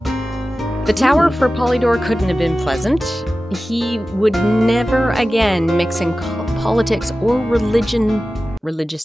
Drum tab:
HH |xxxxxxxx|xxxxxxxx|xxxxxxxx|xxxxxxxx|
SD |r--r--r-|--r--r--|r--r--r-|--r--r--|
BD |o--oo--o|o--oo--o|o--oo--o|o--oo--o|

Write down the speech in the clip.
The tower Hmm. for Polydore couldn't have been pleasant. He would never again mix in politics or religion, religious